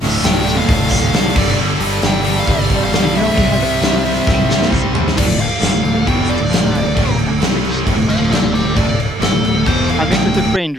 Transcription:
Already playing: D2 A2 D3 D4 A4 F5
0.01 D1 D2 A2 D3, open hi-hat
0.22 D1 D2 A2 D3 G5, snare, open hi-hat
0.44 D2 A2 D3, open hi-hat
0.57 F5
0.68 D1 D2 A2 D3, kick, open hi-hat
0.90 D1 D2 A2 D3 F5, kick, open hi-hat
1.12 C2 D2 A2 D3, snare, open hi-hat
1.34 G1 G2 D3 G3 D4 D5, kick, crash
1.57 G1 G2 D3 G3
1.79 G1 G2 D3 G3, open hi-hat
2.01 G1 G2 D3 G3, snare, open hi-hat
2.06 G5
2.23 G2 D3 G3, open hi-hat
2.39 F5
2.46 G1 G2 D3 G3, kick, open hi-hat
2.51 D5
2.68 G1 G2 D3 G3, kick, open hi-hat
2.76 D5
2.84 F5
2.91 B1 G2 D3 G3, snare, open hi-hat
3.14 G2 D3 G3 E5, open hi-hat
3.36 C2 C3 G3 C4 G4 D5, kick, open hi-hat
3.58 C2 C3 G3 C4, open hi-hat
3.81 C2 C3 G3 C4, snare, open hi-hat
4.03 C3 G3 C4, open hi-hat
4.26 C2 C3 G3 C4, kick, snare
4.48 C2 C3 G3 C4, snare
4.62 snare
4.69 C2 C3 G3 C4, kick
4.93 C3 G3 C4, floor tom
5.08 snare
5.16 D1 D2 A2 D4 A4 D5 F5, kick, crash
5.28 D1 D2 A2
5.40 F5, crash
5.60 G1 G2 D3, snare, crash
5.72 D1 D2 A2
5.82 D1 D2 A2, crash
5.94 D1 D2 A2
6.05 E1 E2 B2 E3 G5, kick, crash
6.29 D5, crash
6.38 D1 D2 A2
6.49 A#1 A#2 F3, crash
6.54 snare
6.60 D1 D2 A2
6.72 D1 D2 A2, crash
6.83 D1 D2 A2
6.95 D1 D2 A2, kick, crash
7.07 D1 D2 A2
7.18 D1 D2 A2, crash
7.29 D1 D2 A2
7.39 C2 C3 G3 C4 G4 D5, snare, crash
7.65 crash
7.84 D1 D2 A2 D4 A4 F5, kick, crash
7.96 D1 D2 A2
8.07 D1 D2 A2 C5 F5, crash
8.18 D1 D2 A2
8.30 A#1 A#2 F3 A4 D5, crash
8.34 snare
8.41 D1 D2 A2
8.52 D1 D2 A2 G4 C5, crash
8.64 D1 D2 A2
8.74 D1 D2 A2 D5, kick, crash
8.87 D1 D2 A2
9.00 crash
9.19 G1 G2 D3 A4, snare, crash
9.31 D1 D2 A2
9.43 D1 D2 A2, crash
9.54 D1 D2 A2
9.64 E1 E2 B2 E3 C5, kick, crash
9.89 F5, crash
9.99 D1 D2 A2
10.10 A#1 A#2 F3 G5, snare, crash
10.21 D1 D2 A2
10.33 D1 D2 A2, crash
10.44 D1 D2 A2

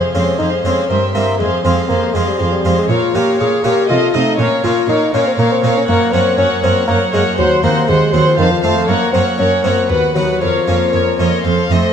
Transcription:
Already playing: F2 G#4 C5 F5
0.14 F2 G#3 C4 C#4 F4 G#4 C5 F5
0.39 F2 D#4 G#4 C5 F5
0.64 F2 G#3 C4 C#4 F4 G#4 C5 F5
0.89 G2 C4 A#4 C5 E5
1.14 G2 A#3 C4 E4 A#4 C5 E5
1.39 F2 G#3 G#4 C5 F5
1.64 F2 G#3 C4 F4 G#4 C5 F5
1.89 F2 A#3 G#4 C5 F5
2.14 F2 G#3 C4 F4 G#4 C5 F5
2.28 G3
2.40 F2 F3 G#4 C5 F5
2.53 G3
2.64 F2 G#3 C4 F4 G#4 C5 F5
2.79 G#3
2.89 A#2 F4 A#4 C#5 F5
3.15 A#2 A#3 C#4 F4 G4 A#4 C#5 F5
3.39 A#2 G#4 A#4 C#5 F5
3.64 A#2 A#3 C#4 F4 G4 A#4 C#5 F5
3.89 C3 F4 A4 D#5 F5
4.14 C3 A3 D#4 A4 D#5 F5
4.38 A#2 C#4 A#4 C#5 F5
4.63 A#2 A#3 C#4 F4 A#4 C#5 F5
4.88 A#2 D#4 A#4 C#5 F5
5.13 A#2 A#3 C#4 A#4 C#5 F5
5.27 C4
5.38 A#2 A#3 A#4 C#5 F5
5.51 C4
5.63 A#2 A#3 C#4 A#4 C#5 F5
5.78 C#4
5.88 F#2 A#3 A#4 C#5 F#5
6.13 F#2 A#3 C4 C#4 A#4 C#5 F#5
6.38 F#2 C#4 A#4 C#5 F#5
6.63 F#2 A#3 C4 C#4 A#4 C#5 F#5
6.88 F#2 A#3 A#4 C#5 F#5
7.13 F#2 G#3 A#3 C#4 A#4 C#5 F#5
7.38 D#2 F#3 C5 F#5
7.63 D#2 A#3 C4 C5 F#5
7.88 D#2 G#3 C5 F#5
8.13 D#2 F#3 C4 C5 F#5
8.27 F3
8.38 F2 D#3 C5 F5 A5
8.51 F3
8.63 F2 A3 C4 C5 F5 A5
8.77 A3
8.88 F#2 A#3 A#4 C#5 F#5
9.13 F#2 A#3 C4 C#4 A#4 C#5 F#5
9.38 F#2 C#4 A#4 C#5 F#5
9.64 F#2 A#3 C4 C#4 A#4 C#5 F#5
9.89 D#2 B3 F#4 B4 F#5
10.15 D#2 F#3 B3 D#4 F#4 B4 F#5
10.41 F2 F3 A#4 C#5 F5
10.67 F2 A#3 C#4 A#4 C#5 F5
10.93 F2 A#4 C#5
11.19 F2 A#3 C#4 A#4 C#5 D#5
11.45 F2 A4 C5 F5
11.70 F2 A3 C4 A4 C5 D#5

